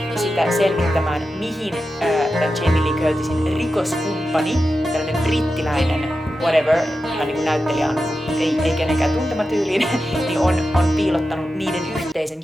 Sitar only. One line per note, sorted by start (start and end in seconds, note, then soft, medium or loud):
0.10 0.15 A#3 medium
0.16 0.48 G#3 loud
0.45 0.78 F3 medium
0.79 1.08 D#3 medium
1.11 1.40 D#4 soft
1.72 2.01 A#3 medium
2.01 2.35 G#3 medium
2.33 2.64 F3 medium
2.64 3.56 D#3 medium
2.64 2.96 D#4 soft
2.98 3.28 D#4 soft
3.29 3.58 D#4 soft
3.62 3.90 D#4 soft
3.92 4.36 F4 loud
4.25 4.37 D#4 soft
4.38 4.84 D#4 medium
4.85 5.14 F4 medium
5.14 5.47 D#4 medium
5.48 5.71 D#4 soft
5.72 5.79 D#4 medium
5.76 6.39 C4 medium
6.40 6.99 A#3 medium
6.73 7.02 D#4 soft
7.04 7.62 G#3 medium
7.35 7.64 D#4 soft
7.67 7.95 D#4 soft
7.97 8.28 F4 medium
8.29 8.58 D#4 medium
8.58 8.88 F4 medium
8.89 9.16 D#4 medium
9.18 9.48 D#4 soft
9.51 9.80 D#4 soft
9.83 10.14 F4 loud
10.15 10.21 D#4 medium
10.19 10.26 C4 medium
10.27 10.45 D#4 medium
10.47 10.76 F4 medium
10.76 11.04 D#4 medium
11.67 11.95 F4 medium
11.95 12.12 D#4 medium